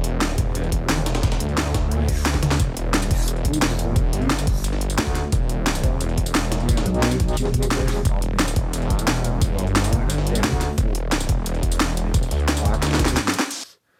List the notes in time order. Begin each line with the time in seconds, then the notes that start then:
Already playing: E1
0.04 closed hi-hat
0.21 snare, closed hi-hat
0.29 snare
0.38 E1, kick, closed hi-hat
0.55 closed hi-hat
0.64 closed hi-hat
0.72 kick, closed hi-hat
0.89 E1, snare, closed hi-hat
1.06 snare, closed hi-hat
1.15 snare, closed hi-hat
1.23 kick, snare, closed hi-hat
1.32 snare, closed hi-hat
1.40 D2, closed hi-hat
1.49 closed hi-hat
1.57 snare, closed hi-hat
1.66 snare
1.74 kick, snare, closed hi-hat
1.91 closed hi-hat
2.08 kick, closed hi-hat
2.17 closed hi-hat
2.26 snare, closed hi-hat
2.34 kick, snare
2.43 snare, closed hi-hat, mid tom
2.51 snare, closed hi-hat
2.60 E1, kick, closed hi-hat, tambourine
2.77 closed hi-hat
2.94 snare, closed hi-hat, tambourine
3.02 snare, tambourine
3.11 E1, kick, closed hi-hat
3.28 closed hi-hat, tambourine
3.36 closed hi-hat
3.45 kick, closed hi-hat
3.53 tambourine
3.62 E1, snare, closed hi-hat, tambourine
3.70 closed hi-hat
3.79 closed hi-hat, tambourine
3.96 kick, closed hi-hat, tambourine
4.13 G1, closed hi-hat
4.22 closed hi-hat
4.30 snare, closed hi-hat, tambourine
4.39 snare, tambourine
4.47 kick, closed hi-hat
4.64 closed hi-hat, open hi-hat, tambourine
4.73 snare
4.81 closed hi-hat
4.90 closed hi-hat, tambourine
4.98 D2, snare, closed hi-hat, tambourine
5.07 kick
5.15 snare, closed hi-hat, tambourine
5.32 E1, kick, closed hi-hat, tambourine
5.49 closed hi-hat
5.66 snare, closed hi-hat, tambourine
5.75 snare, tambourine
5.84 E1, kick, closed hi-hat
6.01 closed hi-hat, tambourine
6.09 closed hi-hat
6.18 kick, closed hi-hat
6.26 tambourine
6.35 E1, snare, closed hi-hat, tambourine
6.43 closed hi-hat
6.52 snare, closed hi-hat, tambourine
6.60 closed hi-hat
6.69 kick, closed hi-hat, tambourine
6.77 snare, closed hi-hat, tambourine
6.86 B1, closed hi-hat
6.94 closed hi-hat
7.03 snare, closed hi-hat, tambourine
7.11 snare, tambourine
7.20 kick, closed hi-hat
7.28 tambourine
7.37 E1, closed hi-hat, open hi-hat, tambourine
7.45 snare
7.54 kick, closed hi-hat
7.63 closed hi-hat, tambourine
7.71 snare, closed hi-hat, tambourine
7.80 kick
7.88 snare, closed hi-hat, tambourine
8.05 E1, kick, closed hi-hat, tambourine
8.22 closed hi-hat
8.39 snare, closed hi-hat, tambourine
8.48 snare, tambourine
8.56 E1, kick, closed hi-hat
8.73 closed hi-hat, tambourine
8.82 closed hi-hat
8.90 kick, closed hi-hat
8.99 tambourine
9.07 E1, snare, closed hi-hat, tambourine
9.16 closed hi-hat
9.24 closed hi-hat, tambourine
9.42 kick, closed hi-hat, tambourine
9.59 G1, closed hi-hat
9.67 closed hi-hat
9.76 snare, closed hi-hat, tambourine
9.84 snare, tambourine
9.93 kick, closed hi-hat
10.10 closed hi-hat, open hi-hat, tambourine
10.18 snare
10.27 closed hi-hat
10.35 closed hi-hat, tambourine
10.44 D2, snare, closed hi-hat, tambourine
10.52 kick
10.61 snare, closed hi-hat, tambourine
10.78 E1, kick, closed hi-hat, tambourine
10.95 closed hi-hat
11.12 snare, closed hi-hat, tambourine
11.20 snare, tambourine
11.29 E1, kick, closed hi-hat
11.46 closed hi-hat, tambourine
11.54 closed hi-hat
11.63 kick, closed hi-hat
11.72 tambourine
11.80 E1, snare, closed hi-hat, tambourine
11.89 closed hi-hat
11.97 closed hi-hat, tambourine
12.14 kick, closed hi-hat, tambourine
12.23 tambourine
12.31 D2, closed hi-hat
12.40 closed hi-hat
12.48 snare, closed hi-hat, tambourine
12.57 snare, tambourine
12.65 kick, closed hi-hat
12.74 tambourine
12.82 snare, closed hi-hat, tambourine
12.87 snare, closed hi-hat
12.91 snare, closed hi-hat
12.94 snare, closed hi-hat
12.99 kick, snare, closed hi-hat, tambourine
13.05 snare, tambourine
13.08 snare
13.16 snare, closed hi-hat, tambourine
13.28 snare
13.34 closed hi-hat, tambourine
13.39 snare, closed hi-hat
13.51 closed hi-hat, tambourine, downlifter